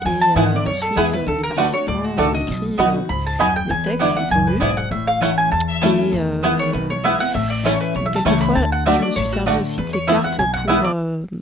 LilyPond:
<<
  \new Staff \with { instrumentName = "Mandolin" } { \time 4/4 \key e \mixolydian \tempo 4 = 197 gis''8 a''8 \tuplet 3/2 { gis''8 fis''8 d''8 } cis''8 a'8 gis'8 b'8 | a'8 bes'8 b'8 cis''8 d''8 fis'8 a'8 dis''8~ | dis''8 r4. b''8 a''8 gis''8 g''8 | gis''8 b'8 d''8 fis''8 gis''8 b'8 d''8 fis''8 |
e''8 f''8 fis''8 gis''8 a''8 r4. | r4. cis''8 b'8 cis''8 e''8 fis''8 | e''8 d''8 cis''8 b'8 \tuplet 3/2 { cis''8 e''8 a''8 } cis'''8 b''8 | a''8 fis''8 e''8 d''8 cis''8 fis'8 r4 |
b'8 cis''8 e''8 fis''8 gis''8 fis''8 e''8 d''8 | }
  \new Staff \with { instrumentName = "Fiddle" } { \time 4/4 \key e \mixolydian r1 | r1 | r1 | r1 |
r2 r8 e''8 a'4 | r1 | r1 | r1 |
r1 | }
  \new Staff \with { instrumentName = "Mandolin" } { \time 4/4 \key e \mixolydian r4 <b e' b' gis''>8 r4. <b e' b' gis''>8 r8 | r4 <a fis' d'' a''>8 r4. <a fis' d'' a''>8 r8 | r4 <b fis' dis'' b''>8 r4. <b fis' dis'' b''>8 r8 | r4 <b e' d'' gis''>8 r4. <b e' d'' gis''>8 r8 |
r4 <a e' cis'' a''>8 r4. <a e' cis'' a''>8 r8 | r4 <b e' b' gis''>8 r4. <b e' b' gis''>8 r8 | r4 <a e' cis'' a''>8 r4. <a e' cis'' a''>8 r8 | r4 <a fis' d'' a''>8 r4. <a fis' d'' a''>8 r8 |
r4 <b e' b' gis''>8 r4. <b e' b' gis''>8 r8 | }
  \new Staff \with { instrumentName = "Five-string banjo" } { \time 4/4 \key e \mixolydian r4 <b e'>8 r4. <b e'>8 r8 | r4 <a d' fis'>8 r4. <a d' fis'>8 r8 | r4 <b dis' fis'>8 r4. <b dis' fis'>8 r8 | r4 <b d' e'>8 r4. <b d' e'>8 r8 |
r4 <a cis' e'>8 r4. <a cis' e'>8 r8 | r4 <b e'>8 r4. <b e'>8 r8 | r4 <a cis' e'>8 r4. <a cis' e'>8 r8 | r4 <a d' fis'>8 r4. <a d' fis'>8 r8 |
r4 <b e'>8 r4. <b e'>8 r8 | }
  \new Staff \with { instrumentName = "Steel-string acoustic guitar" } { \time 4/4 \key e \mixolydian << { r4 <e gis b e'>8 <b e'>8 r4 <e gis b e'>8 <b e'>8 | r4 <d a d' fis'>8 <d' fis'>8 r4 <d a d' fis'>8 <d' fis'>8 | r4 <fis b dis' fis'>8 <dis' fis'>8 r2 | r4 <d gis b e'>8 <b e'>8 r2 |
r4 <e a cis' e'>4 r4 <e a cis' e'>8 <cis' e'>8 | r4 <e gis b e'>4 r4 <e gis b e'>8 <b e'>8 | r4 <e a cis' e'>4 r4 <e a cis' e'>4 | r4 <d a d' fis'>8 <d' fis'>8 r4 <d a d' fis'>4 |
r4 <e gis b e'>8 <b e'>8 r4 <e gis b e'>4 | } \\ { e,2 b,2 | d2 a,2 | b,2 gis,4 fis,4 | e,2 fis,4 gis,4 |
a,2 e,2 | e,2 b,2 | a,2 e,2 | d2 a,2 |
e,2 b,2 | } >> }
  \new Staff \with { instrumentName = "Upright bass" } { \clef bass \time 4/4 \key e \mixolydian e,4 gis,4 fis,4 e,4 | d,2 d,4 cis,4 | b,,4 b,,4 cis,4 dis,4 | e,2 cis,4 b,,4 |
a,,2 e,2 | e,2 b,,2 | a,,2 b,,4 cis,4 | d,2 a,,2 |
e,2 b,,2 | }
>>